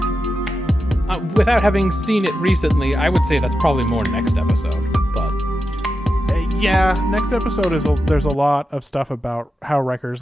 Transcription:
Already playing: 808-style bass F1, ambient pad D#3 F3 A3 C4 F4
0.02 synth bell D#6, closed hi-hat
0.24 closed hi-hat
0.47 finger snap, closed hi-hat
0.69 808-style bass C2, kick, closed hi-hat
0.80 closed hi-hat
0.91 808-style bass F1, kick, closed hi-hat
1.13 closed hi-hat
1.36 808-style bass C2, ambient pad G3 A#3 G4, synth bell D6, kick, closed hi-hat
1.58 closed hi-hat
1.81 closed hi-hat
2.03 closed hi-hat
2.09 closed hi-hat
2.15 closed hi-hat
2.20 closed hi-hat
2.26 synth bell C6, finger snap, closed hi-hat
2.48 808-style bass C2, kick, closed hi-hat
2.70 808-style bass C2, kick, closed hi-hat
2.93 closed hi-hat
3.15 808-style bass C2, synth bell A#5, kick, closed hi-hat
3.38 closed hi-hat
3.60 synth bell C6, closed hi-hat
3.83 closed hi-hat
3.88 closed hi-hat
3.94 closed hi-hat
3.99 closed hi-hat
4.05 finger snap, closed hi-hat
4.27 808-style bass D#2, kick, closed hi-hat
4.49 808-style bass C2, kick, closed hi-hat
4.72 closed hi-hat
4.94 808-style bass G1, ambient pad F3 A#3 D4, synth bell D6, kick, closed hi-hat
5.17 closed hi-hat
5.39 closed hi-hat
5.62 closed hi-hat
5.67 closed hi-hat
5.73 closed hi-hat
5.79 closed hi-hat
5.84 synth bell C6, finger snap, closed hi-hat
6.06 808-style bass G1, kick, closed hi-hat
6.29 808-style bass G1, kick, closed hi-hat
6.51 closed hi-hat
6.74 808-style bass G1, synth bell A#5, kick, closed hi-hat
6.96 closed hi-hat
7.18 synth bell D6, closed hi-hat
7.41 closed hi-hat
7.63 finger snap, closed hi-hat
7.85 808-style bass D2, kick, closed hi-hat
7.97 closed hi-hat
8.08 808-style bass G1, kick, closed hi-hat
8.30 closed hi-hat

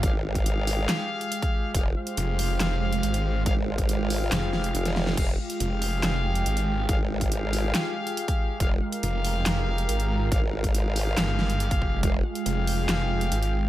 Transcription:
Already playing: analog synth pad G#3 F4 G5
0.03 wobble bass G#1, brass ensemble G4 G#4 F5, kick, closed hi-hat
0.25 brass ensemble G4 G#4 F5
0.35 kick, closed hi-hat
0.46 closed hi-hat
0.67 open hi-hat
0.89 snare, clap, closed hi-hat
1.21 closed hi-hat
1.32 closed hi-hat
1.42 kick, closed hi-hat
1.74 wobble bass F1, brass ensemble G4 G#4 F5, analog synth pad C5, kick, closed hi-hat
1.96 brass ensemble G4 G#4 F5
2.07 closed hi-hat
2.17 detuned saw bass F1, closed hi-hat
2.39 open hi-hat
2.60 detuned saw bass F1, snare, clap, closed hi-hat
2.93 closed hi-hat
3.03 detuned saw bass G#1, closed hi-hat
3.14 closed hi-hat
3.46 wobble bass G#1, brass ensemble G4 G#4 F5, kick, closed hi-hat
3.67 brass ensemble G4 G#4 F5
3.78 kick, closed hi-hat
3.89 closed hi-hat
4.10 open hi-hat
4.32 detuned saw bass F1, snare, clap, closed hi-hat
4.53 snare
4.64 closed hi-hat
4.75 wobble bass F1, closed hi-hat
4.85 snare, closed hi-hat
4.96 snare
5.07 snare
5.17 wobble bass F1, brass ensemble G4 G#4 F5, analog synth pad G5, kick, closed hi-hat, crash
5.39 brass ensemble G4 G#4 F5
5.50 closed hi-hat
5.60 detuned saw bass F1, closed hi-hat
5.82 open hi-hat
6.03 detuned saw bass F1, snare, clap, closed hi-hat
6.35 closed hi-hat
6.46 detuned saw bass G#1, closed hi-hat
6.57 closed hi-hat
6.89 wobble bass G#1, brass ensemble G4 G#4 F5, kick, closed hi-hat
7.10 brass ensemble G4 G#4 F5
7.21 kick, closed hi-hat
7.32 closed hi-hat
7.53 open hi-hat
7.75 snare, clap, closed hi-hat
8.07 closed hi-hat
8.17 closed hi-hat
8.28 kick, closed hi-hat
8.60 wobble bass F1, brass ensemble G4 G#4 F5, analog synth pad A#4, kick, closed hi-hat
8.82 brass ensemble G4 G#4 F5
8.92 closed hi-hat
9.03 detuned saw bass F1, closed hi-hat
9.25 open hi-hat
9.46 detuned saw bass F1, snare, clap, closed hi-hat
9.78 closed hi-hat
9.89 detuned saw bass G#1, closed hi-hat
10.00 closed hi-hat
10.32 wobble bass G#1, brass ensemble G4 G#4 F5, kick, closed hi-hat
10.53 brass ensemble G4 G#4 F5
10.64 kick, closed hi-hat
10.75 closed hi-hat
10.96 open hi-hat
11.17 detuned saw bass G1, snare, clap, closed hi-hat
11.39 snare
11.50 closed hi-hat
11.60 closed hi-hat
11.71 kick, closed hi-hat
11.76 detuned saw bass F#1
11.82 kick
12.03 wobble bass F1, brass ensemble G4 G#4 F5, analog synth pad G5, kick, closed hi-hat
12.25 brass ensemble G4 G#4 F5
12.35 closed hi-hat
12.46 detuned saw bass F1, closed hi-hat
12.67 open hi-hat
12.89 detuned saw bass F1, snare, clap, closed hi-hat
13.21 closed hi-hat
13.32 detuned saw bass G#1, closed hi-hat
13.43 closed hi-hat

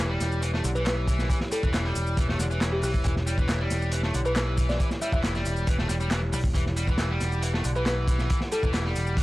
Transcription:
Already playing: picked electric bass E1, analog synth pad E4 G4 C#5
0.09 distorted electric guitar G3
0.20 picked electric bass E1, snare, closed hi-hat, shaker
0.32 shaker
0.42 distorted electric guitar E3, closed hi-hat, shaker
0.54 distorted electric guitar A3, snare
0.64 picked electric bass B1, distorted electric guitar D3, closed hi-hat, shaker
0.75 distorted electric guitar E3, fm electric piano B4, shaker
0.86 fm electric piano B4, snare, clap, closed hi-hat, shaker
1.08 distorted electric guitar E3, kick, closed hi-hat, shaker
1.19 snare, shaker
1.30 distorted electric guitar E3, kick, closed hi-hat, shaker
1.41 snare
1.52 distorted electric guitar G3, fm electric piano A4, closed hi-hat, shaker
1.63 picked electric bass E1, distorted electric guitar E3, kick, shaker
1.74 snare, clap, closed hi-hat, shaker
1.84 distorted electric guitar G3, snare
1.95 picked electric bass E1, closed hi-hat, shaker
2.07 shaker
2.17 distorted electric guitar E3, kick, closed hi-hat, shaker
2.28 distorted electric guitar A3, snare
2.39 picked electric bass E1, distorted electric guitar D3, snare, closed hi-hat, shaker
2.50 distorted electric guitar E3, shaker
2.61 snare, clap, closed hi-hat, shaker
2.73 fm electric piano G4
2.82 picked electric bass B1, distorted electric guitar E3, fm electric piano G4, open hi-hat, shaker
2.94 picked electric bass E1, kick, shaker
3.04 picked electric bass E1, distorted electric guitar E3, kick, closed hi-hat, shaker
3.16 snare
3.27 distorted electric guitar G3, closed hi-hat, shaker
3.38 picked electric bass E1, distorted electric guitar E3, kick, shaker
3.49 snare, clap, closed hi-hat, shaker
3.60 distorted electric guitar G3
3.70 picked electric bass E1, snare, closed hi-hat, shaker
3.82 shaker
3.92 distorted electric guitar E3, closed hi-hat, shaker
4.03 distorted electric guitar A3, snare
4.14 picked electric bass B1, distorted electric guitar D3, closed hi-hat, shaker
4.25 distorted electric guitar E3, fm electric piano B4, shaker
4.36 snare, clap, closed hi-hat, shaker
4.58 distorted electric guitar E3, kick, closed hi-hat, shaker
4.69 fm electric piano D5, snare, shaker
4.80 distorted electric guitar E3, kick, closed hi-hat, shaker
4.91 snare, shaker
5.02 distorted electric guitar G3, fm electric piano E5, closed hi-hat, shaker
5.12 picked electric bass E1, distorted electric guitar E3, fm electric piano E5, kick, shaker
5.24 snare, clap, closed hi-hat, shaker
5.35 distorted electric guitar G3, snare, shaker
5.45 picked electric bass E1, closed hi-hat, shaker
5.57 shaker
5.67 distorted electric guitar E3, kick, closed hi-hat, shaker
5.79 distorted electric guitar A3, snare
5.89 picked electric bass E1, distorted electric guitar G3, snare, closed hi-hat, shaker
6.00 distorted electric guitar G3, shaker
6.11 distorted electric guitar E3, snare, clap, closed hi-hat, shaker
6.32 picked electric bass B1, distorted electric guitar G3, open hi-hat, shaker
6.44 picked electric bass E1, kick, shaker
6.55 picked electric bass E1, distorted electric guitar E3, analog synth pad F#5, kick, closed hi-hat, shaker
6.66 snare
6.76 distorted electric guitar G3, closed hi-hat, shaker
6.88 picked electric bass E1, distorted electric guitar E3, kick, shaker
6.98 snare, clap, closed hi-hat, shaker
7.10 distorted electric guitar G3
7.20 picked electric bass E1, snare, closed hi-hat, shaker
7.32 shaker
7.42 distorted electric guitar E3, closed hi-hat, shaker
7.54 distorted electric guitar A3, snare
7.64 picked electric bass B1, distorted electric guitar D3, closed hi-hat, shaker
7.76 distorted electric guitar E3, fm electric piano B4, shaker
7.86 fm electric piano B4, snare, clap, closed hi-hat, shaker
8.08 distorted electric guitar E3, kick, closed hi-hat, shaker
8.19 snare, shaker
8.30 distorted electric guitar E3, kick, closed hi-hat, shaker
8.41 snare
8.52 distorted electric guitar G3, fm electric piano A4, closed hi-hat, shaker
8.63 picked electric bass E1, distorted electric guitar E3, kick, shaker
8.74 snare, clap, closed hi-hat, shaker
8.85 distorted electric guitar G3, snare
8.96 picked electric bass E1, closed hi-hat, shaker
9.07 shaker
9.17 distorted electric guitar E3, kick, closed hi-hat, shaker

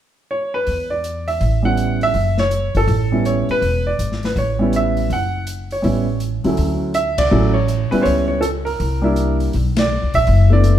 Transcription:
0.31 grand piano C#5
0.54 grand piano B4
0.67 upright bass E2, open hi-hat
0.90 grand piano D5
1.04 closed hi-hat
1.28 grand piano E5, open hi-hat
1.41 upright bass A1, open hi-hat
1.62 grand piano G3 B3 C#4 E4 F#5
1.77 closed hi-hat
2.01 grand piano E5, open hi-hat
2.14 upright bass F#1, open hi-hat
2.38 grand piano C#5, snare
2.51 closed hi-hat
2.75 upright bass G1, grand piano A4, open hi-hat
2.87 upright bass A1, open hi-hat
3.12 grand piano G3 B3 C#4 E4
3.25 grand piano C#5, closed hi-hat
3.49 grand piano B4, muted upright bass stroke, open hi-hat
3.62 upright bass E1, open hi-hat
3.87 grand piano D5
3.99 upright bass G#1, closed hi-hat
4.12 snare
4.23 grand piano B4, snare, open hi-hat
4.36 upright bass A1, grand piano C#5, open hi-hat
4.59 grand piano G3 B3 C#4 E4
4.73 grand piano E5, closed hi-hat
4.97 open hi-hat
5.10 upright bass F#1, grand piano F#5, open hi-hat
5.47 closed hi-hat
5.71 grand piano C#5, open hi-hat
5.82 upright bass A1, grand piano G3 B3 C#4 E4, open hi-hat
6.20 closed hi-hat
6.44 upright bass C#2, grand piano D2 F#3 A3 C#4 E4, open hi-hat
6.57 upright bass D2, open hi-hat
6.94 grand piano E5, closed hi-hat
7.18 grand piano D5, kick, ride
7.31 upright bass A1, grand piano F#3 A3 C#4 E4
7.54 grand piano C#5
7.68 closed hi-hat
7.91 grand piano G3 B3 C#4 E4 B4, muted upright bass stroke, open hi-hat
8.02 upright bass C#2, grand piano C5 C#5, open hi-hat
8.28 grand piano C#5
8.41 grand piano A4, closed hi-hat
8.65 grand piano A#4, open hi-hat
8.80 upright bass C2, open hi-hat
9.02 grand piano G3 A#3 D4 E4
9.16 closed hi-hat
9.40 open hi-hat
9.53 upright bass B1, open hi-hat
9.76 grand piano D5, snare, ride
10.03 upright bass C#2
10.14 upright bass A#1, grand piano E5, kick, open hi-hat
10.27 upright bass F#1, open hi-hat
10.50 grand piano A3 B3 D4 E4 D5
10.64 closed hi-hat

